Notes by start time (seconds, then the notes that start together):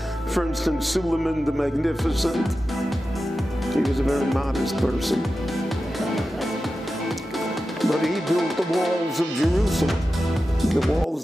Already playing: A1 E3 A3 C4 E4 A4 E5
1.98 E2 E3 G3 B3 E4 G4 B4 E5, kick, snare, closed hi-hat, riser
2.11 closed hi-hat
2.22 open hi-hat
2.33 E3 G3 B3 E4 G4 B4 G5, snare, closed hi-hat
2.46 kick, closed hi-hat
2.57 closed hi-hat
2.68 E3 G3 B3 E4 G4 B4 E5, snare, open hi-hat
2.81 closed hi-hat
2.92 kick, snare, closed hi-hat
3.04 G3 B3 E4 B4 E5, closed hi-hat
3.15 E3 G3 B3 G4, open hi-hat
3.27 closed hi-hat
3.39 G3 B3 E4 B4 D5, kick, closed hi-hat
3.50 E3 G3 B3 B4, closed hi-hat
3.62 G3 B3 E4 B4 G5, snare, open hi-hat
3.74 closed hi-hat
3.85 E3 G3 B3 E4 G4 B4 E5, kick, snare, closed hi-hat
3.97 closed hi-hat
4.08 open hi-hat
4.20 E3 G3 B3 E4 G4 B4 G5, closed hi-hat
4.32 kick, closed hi-hat
4.43 closed hi-hat
4.54 E3 G3 B3 E4 G4 B4 E5, snare, open hi-hat
4.67 closed hi-hat
4.78 kick, snare, closed hi-hat
4.90 G3 B3 E4 B4 E5, closed hi-hat
5.01 E3 G3 B3 G4, open hi-hat
5.13 snare, closed hi-hat
5.25 G3 B3 E4 B4 D5, kick, closed hi-hat
5.36 E3 G3 B3 B4, closed hi-hat
5.48 G3 B3 E4 B4 G5, snare, open hi-hat
5.60 closed hi-hat
5.71 A2 E3 A3 C4 E4 A4 C5 E5, kick, snare, closed hi-hat
5.83 closed hi-hat
5.95 snare, open hi-hat
6.05 E3 A3 C4 E4 A4 C5 G5, closed hi-hat
6.18 kick, snare, closed hi-hat
6.29 closed hi-hat
6.40 E3 A3 C4 E4 A4 C5 E5, snare, open hi-hat
6.53 closed hi-hat
6.64 E3 A3 C4 E4 A4 E5, kick, snare, closed hi-hat
6.76 closed hi-hat
6.87 snare, open hi-hat
6.99 E3 A3 C4 E4 A4 C5 G5, closed hi-hat
7.11 kick, snare, closed hi-hat
7.22 closed hi-hat
7.33 E3 A3 C4 E4 A4 C5 E5, snare, open hi-hat
7.57 E3 A3 C4 E4 A4 E5, kick, snare, closed hi-hat
7.69 snare, closed hi-hat
7.80 snare, open hi-hat
7.92 E3 A3 C4 E4 A4 C5 G5, snare
8.03 E3 A3 C4 E4 A4 C5 E5, kick, snare, closed hi-hat
8.15 snare, closed hi-hat
8.27 snare, open hi-hat
8.38 E3 A3 C4 E4 A4 C5 G5, snare
8.50 E3 A3 C4 E4 A4 C5 E5, kick, snare, closed hi-hat, reverse cymbal
8.62 snare, closed hi-hat
8.73 E3 A3 C4 E4 A4 C5 E5, snare, open hi-hat
8.85 snare
9.43 E2 G3 B3 E4 G4 B4 E5, kick, closed hi-hat, tambourine, crash, impact
9.55 closed hi-hat, tambourine
9.67 open hi-hat, tambourine
9.78 E2 G3 B3 E4 B4 G5, closed hi-hat, tambourine
9.90 kick, clap, closed hi-hat, tambourine
10.01 closed hi-hat, tambourine
10.13 E2 G3 B3 E4 B4 E5, open hi-hat, tambourine
10.25 closed hi-hat, tambourine
10.36 kick, closed hi-hat, tambourine
10.48 E2 G3 B3 E4 B4 E5, closed hi-hat, tambourine
10.60 open hi-hat, tambourine
10.71 finger snap, tambourine
10.83 E2 G3 B3 E4 B4 D5, kick, clap, closed hi-hat, tambourine
10.95 closed hi-hat, tambourine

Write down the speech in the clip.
For instance, Suleiman the Magnificent, he was a very modest person. But he built the walls of Jerusalem, the walls